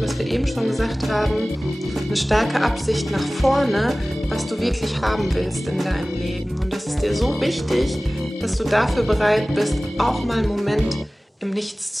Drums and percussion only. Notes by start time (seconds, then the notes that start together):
0.08 snare, closed hi-hat
0.20 closed hi-hat, high conga
0.31 closed hi-hat, low conga
0.44 kick
0.55 closed hi-hat
0.68 closed hi-hat
0.79 kick, closed hi-hat
0.90 closed hi-hat, low conga
1.02 snare, closed hi-hat, high conga
1.15 closed hi-hat
1.25 kick, closed hi-hat, low conga
1.38 closed hi-hat
1.49 closed hi-hat
1.62 high conga
1.73 closed hi-hat
1.85 closed hi-hat, high conga
1.95 snare, closed hi-hat
2.08 closed hi-hat, high conga
2.19 closed hi-hat, low conga
2.31 kick, snare, closed hi-hat
2.43 closed hi-hat
2.56 closed hi-hat
2.68 kick, closed hi-hat
2.80 closed hi-hat, low conga
2.92 snare, high conga
3.06 snare
3.17 snare, high conga, low conga
3.30 snare
3.40 kick, crash
3.53 closed hi-hat
3.64 closed hi-hat, high conga
3.76 snare, closed hi-hat, high conga, low conga
3.88 snare, closed hi-hat
4.00 kick, snare, closed hi-hat
4.11 closed hi-hat, low conga
4.23 kick, closed hi-hat
4.35 closed hi-hat
4.48 closed hi-hat
4.58 closed hi-hat
4.71 kick, closed hi-hat
4.82 snare, closed hi-hat
4.95 high conga
5.06 kick, closed hi-hat, low conga
5.18 closed hi-hat, high conga
5.31 kick, closed hi-hat
5.44 closed hi-hat
5.54 closed hi-hat, high conga
5.67 high conga, low conga
5.78 snare, closed hi-hat
5.91 kick, closed hi-hat
6.02 closed hi-hat, low conga
6.26 closed hi-hat
6.38 closed hi-hat
6.49 closed hi-hat
6.62 kick, closed hi-hat
6.72 snare, closed hi-hat
6.86 closed hi-hat, high conga
6.97 kick, open hi-hat, low conga
7.10 high conga
7.21 kick, closed hi-hat
7.35 closed hi-hat
7.45 closed hi-hat, high conga
7.59 closed hi-hat, high conga, low conga
7.70 snare, closed hi-hat
7.82 kick, closed hi-hat
7.94 closed hi-hat, low conga
8.05 kick, closed hi-hat
8.18 closed hi-hat
8.29 closed hi-hat
8.41 closed hi-hat
8.53 kick, closed hi-hat
8.65 snare, closed hi-hat
8.78 high conga
8.89 kick, closed hi-hat, low conga
9.01 closed hi-hat, high conga
9.12 kick, closed hi-hat
9.25 closed hi-hat
9.36 closed hi-hat, high conga
9.49 high conga, low conga
9.59 snare, closed hi-hat
9.72 kick, closed hi-hat
9.82 closed hi-hat, high conga, low conga
9.97 snare
10.07 closed hi-hat
10.20 closed hi-hat
10.31 closed hi-hat
10.44 kick, closed hi-hat
10.56 snare
10.67 high conga
10.78 kick, crash, high conga